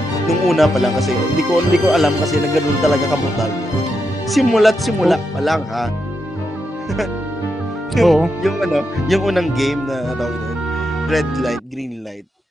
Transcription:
Already playing: harp G2 D3 A#3 D4 G4, french horn section C4, cello section D4, viola section D4, violin section G4 D5
0.02 harp A#4
0.10 double bass section G2, viola section D3, french horn section A#3, cello section G4, harp D5, violin section A#5
0.19 harp G5
0.26 double bass section G2, viola section G3, french horn section A#3, harp D5, violin section A5
0.36 harp A#4
0.45 harp G4
0.53 harp D4
0.61 harp G2, timpani G2, double bass section G2, viola section D#3 D#4, french horn section G3, cello section D#4, violin section C5 G5
0.71 harp G3
0.78 double bass section G2, viola section G3, harp C4, cello section F4
0.88 harp D#4
0.96 double bass section G2, viola section C4, cello section G4, harp G4
1.04 harp C5
1.12 double bass section G2, viola section D#3, french horn section C4, harp D#5, violin section C6
1.21 harp G5
1.30 double bass section G2, viola section G3, harp D#5
1.39 harp C5
1.48 harp G4
1.57 harp D#4
1.64 double bass section G2, harp G2, viola section F3 F4, french horn section G4, violin section A#4 F5 G6
1.74 harp D3
1.81 double bass section G2, viola section A#3, harp D4
1.91 harp F4
1.99 double bass section G2, viola section D4, harp A#4
2.08 harp D5
2.16 double bass section G2, viola section F3, cello section D4, french horn section F4, harp F5, violin section F6
2.25 harp A#5
2.33 double bass section G2, viola section A#3, cello section F4, harp F5
2.43 harp D5
2.51 cello section A#4, harp A#4
2.60 harp F4
2.68 double bass section G2, harp G2, viola section F3, french horn section C4, cello section A4, violin section A4 C6
2.76 harp F3
2.85 double bass section G2, viola section A3, harp C4, cello section G4
2.94 harp F4
3.02 double bass section G2, viola section C4, cello section F4, harp A4
3.12 harp C5
3.19 double bass section G2, viola section F3, french horn section G3, cello section D#4, harp F5, violin section G5
3.29 harp A5
3.36 double bass section G2, french horn section F3, viola section A3, violin section F5, harp F5
3.47 harp C5
3.55 harp A4
3.63 harp F4
3.69 timpani G2, harp G2, double bass section G2, viola section G3, french horn section C4, cello section D4, violin section C6
3.73 viola section G4, violin section G4 D5
3.88 double bass section G2, french horn section A#3, viola section A#3, harp D4, violin section A#5
3.99 harp G4
4.08 double bass section G2, harp D4, viola section D4
4.24 double bass section G2, viola section G3, french horn section A3, cello section G4, harp G5, violin section A5
4.34 harp D5
4.43 double bass section G2, viola section A#3, harp G5
4.52 harp D5
4.61 harp G4
4.70 harp D4
4.76 timpani G2, double bass section G2, harp G2, french horn section G3, viola section G3, cello section A#4, violin section A#4 G5
4.87 harp D3
4.96 double bass section G2, viola section A#3, harp D4
5.05 harp G4
5.13 double bass section G2, viola section D4, harp A#4
5.23 harp D5
5.31 double bass section G2, viola section G3, violin section A#4, harp G5
5.40 harp A#5
5.48 double bass section G2, viola section A#3, violin section A4, harp G5
5.57 harp D5
5.66 violin section A#4, harp A#4
5.75 harp G4
5.83 double bass section G1, harp G2, cello section G2, trombone section D#3 G3, french horn section C4 G4, clarinet D#4, viola section D#4, violin section G4 C5
5.87 oboe C5
6.02 cello section G2, viola section C4, harp D#4, clarinet F4
6.20 clarinet D#4, harp C5
6.36 cello section G2, viola section D#4, oboe A4, harp D#5
6.54 cello section G2, viola section C4, harp G4, oboe G4
6.72 harp D#4, oboe C5
6.89 double bass section G1, harp G2, cello section G2, trombone section D3 A#3, clarinet D4, french horn section D4, viola section D4, violin section A#4, oboe A#4
7.06 cello section G2, viola section A#3, harp D4, clarinet F4
7.22 clarinet D#4, harp A#4
7.41 cello section G2, clarinet D4, viola section D4, oboe A4, harp D5
7.58 cello section G2, viola section A#3, harp G4, oboe G4
7.75 harp D4, oboe A#4
7.91 double bass section G1, cello section G2, harp G2, trombone section A3, viola section D4, clarinet F4, violin section F4 A4, french horn section F4, oboe A4
8.09 cello section G2, viola section A3, harp D4
8.28 harp A4
8.42 cello section G2, viola section D4, clarinet G4, oboe D5, harp D5
8.61 cello section G2, viola section A3, clarinet F4, harp F4
8.77 harp D4, clarinet D#4
8.94 double bass section G1, harp G2, cello section G2, timpani G2, trombone section F3, french horn section C4, viola section C4, oboe C5
9.10 cello section G2, viola section A3, harp C4, oboe C5
9.30 harp F4 A4, oboe A4
9.47 double bass section A#1, harp A#2, cello section A#2, trombone section G#3, clarinet D4, viola section D4, french horn section D4, oboe F4, violin section G#4
9.67 cello section A#2, viola section A#3, harp D4
9.86 harp F4 G#4
10.02 double bass section D#2, timpani D#3, harp D#3, viola section F#3, cello section A#3, violin section D#4 F#5, oboe F#4
10.19 viola section A#3, harp D#4, violin section F#4 A#5
10.38 viola section F#3, violin section D#4 F#5, harp F4
10.55 viola section A#3, harp D#4, cello section F#4, violin section F#4 A#5, oboe A#4
10.73 viola section F#3, harp A#3, violin section D#4 F#5
10.90 viola section A#3, violin section F#4 A#5, harp A#4
11.07 harp D#3, viola section F#3, cello section D#4, violin section D#4 F#5, oboe G#4
11.25 viola section A#3, cello section C4, harp D#4, violin section F#4 A#5
11.43 viola section F#3, cello section C#4, violin section D#4 F#5, harp F4

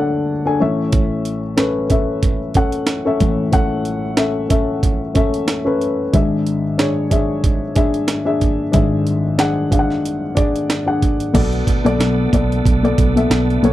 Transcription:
Already playing: upright piano D2 D3 D4 A4 C#5 D5 F#5 A5
0.45 upright piano D4 A4 G#5
0.60 upright piano A1 A2 C#4 A4 E5
0.93 kick, closed hi-hat
1.25 closed hi-hat
1.57 upright piano C#4 A4 B4, snare, closed hi-hat
1.89 upright piano C#4 A4 E5, kick, closed hi-hat
2.23 kick, closed hi-hat
2.54 upright piano C#4 A4 F#5, kick, closed hi-hat
2.72 closed hi-hat
2.87 snare, closed hi-hat
3.05 upright piano C#4 A4 E5
3.20 upright piano A1 A2, kick, closed hi-hat
3.52 upright piano C#4 A4 F#5, kick, closed hi-hat
3.85 closed hi-hat
4.17 upright piano C#4 A4 E5, snare, closed hi-hat
4.49 upright piano C#4 A4 E5, kick, closed hi-hat
4.83 kick, closed hi-hat
5.14 upright piano C#4 A4 E5, kick, closed hi-hat
5.34 closed hi-hat
5.48 snare, closed hi-hat
5.65 upright piano C#4 A4 B4
5.81 closed hi-hat
6.13 upright piano G#1 G#2 D4 G#4 E5, kick, closed hi-hat
6.47 closed hi-hat
6.78 upright piano D4 G#4 C#5, snare, closed hi-hat
7.10 upright piano D4 G#4 E5, kick, closed hi-hat
7.44 kick, closed hi-hat
7.75 upright piano D4 G#4 E5, kick, closed hi-hat
7.94 closed hi-hat
8.08 snare, closed hi-hat
8.25 upright piano D4 G#4 E5
8.41 kick, closed hi-hat
8.72 upright piano G#1 G#2 D4 G#4 E5, kick, closed hi-hat
9.07 closed hi-hat
9.38 upright piano D4 G#4 F#5, snare, closed hi-hat
9.71 upright piano D4 G#4 F5, kick, closed hi-hat
9.79 upright piano F#5
9.90 snare
10.05 closed hi-hat
10.35 upright piano D4 G#4 D5, kick, closed hi-hat
10.56 closed hi-hat
10.70 snare, closed hi-hat
10.86 upright piano D4 G#4 F#5
11.02 kick, closed hi-hat
11.20 closed hi-hat
11.33 picked electric bass B1, upright piano B2 B3 A4 D5, tonewheel organ D3 A3 B3, kick, closed hi-hat, crash
11.53 closed hi-hat
11.67 kick, closed hi-hat
11.85 picked electric bass B1, upright piano B3 A4 D5, closed hi-hat
11.99 picked electric bass B1, snare, closed hi-hat
12.33 picked electric bass B1, upright piano B3 A4 D5, kick, closed hi-hat
12.52 closed hi-hat
12.65 picked electric bass B1, kick, closed hi-hat
12.83 upright piano B3 A4 D5, closed hi-hat
12.98 picked electric bass B1, kick, closed hi-hat
13.16 upright piano B3 A4 E5, closed hi-hat
13.30 picked electric bass B1, snare, closed hi-hat
13.50 closed hi-hat
13.63 picked electric bass B1, upright piano B3 A4 C#5, closed hi-hat

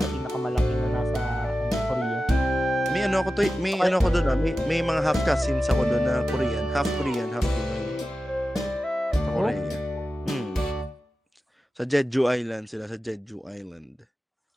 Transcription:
Already playing: upright bass D2, upright piano F#4 A4 D5, clarinet A4
0.00 steel-string acoustic guitar A3 D4 F#4 A4, snare, ride
0.29 steel-string acoustic guitar D4 F#4 A4, ride
0.57 upright bass A1, steel-string acoustic guitar D3 A3 D4 F#4 A4, clarinet C5, kick, ride
0.87 clarinet D5
1.14 steel-string acoustic guitar A3 D4 F#4 A4, clarinet F#5, ride
1.44 clarinet D5
1.71 steel-string acoustic guitar A3 D4 F#4 A4, clarinet E5, snare, ride
2.01 upright piano F#4 A4 D5, clarinet F#5
2.29 upright bass C2, steel-string acoustic guitar C3 E3 G3 C4 E4 C5, upright piano C4 E4 G4, clarinet G5, kick, ride
2.86 steel-string acoustic guitar G3 C4 E4 C5, ride
3.43 steel-string acoustic guitar G3 C4 E4 C5, snare, ride
3.72 ride
4.00 upright bass G1, steel-string acoustic guitar C3 E3 G3 C4 E4, clarinet B4, kick, ride
4.57 upright bass B1, steel-string acoustic guitar G3 C4 E4 C5, clarinet C5, ride
5.14 upright bass C2, steel-string acoustic guitar G3 C4 E4 C5, clarinet E5, snare, ride
5.42 steel-string acoustic guitar G3 C4 E4 C5, clarinet D5
5.71 upright bass D2, steel-string acoustic guitar D3 A3 D4 F#4 A4, upright piano F#4 A4 D5, kick, ride
6.28 steel-string acoustic guitar A3 D4 F#4 A4, harmonica G4 B4 D5, ride
6.85 steel-string acoustic guitar A3 D4 F#4 A4, harmonica D5, snare, ride
7.14 steel-string acoustic guitar D4 F#4 A4, ride
7.41 upright bass C2, steel-string acoustic guitar C3 E3 G3 C4 E4, clarinet B4, kick, crash
7.99 steel-string acoustic guitar G3 C4 E4 C5, clarinet C5, closed hi-hat
8.28 clarinet C5
8.55 steel-string acoustic guitar G3 C4 E4 C5, clarinet D5, snare, closed hi-hat
8.84 clarinet E5
9.12 upright bass D2, steel-string acoustic guitar D3 A3 D4 F#4 D5, clarinet D5, kick, closed hi-hat
9.70 steel-string acoustic guitar A3 D4 F#4 D5, closed hi-hat
10.27 steel-string acoustic guitar A3 D4 F#4 D5, snare, closed hi-hat
10.55 upright bass D2, steel-string acoustic guitar D3 A3 D4 F#4 D5, harmonica D5, kick, crash

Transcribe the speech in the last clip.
sa pinakamalaki na nasa ano Korea. May ano ako to, may Okay. ano ako doon ah, may, may mga half cousins ako doon na Korean, half Korean, half Pinoy. Sa Oh? Korea. Mm. Sa Jeju Island sila, sa Jeju Island.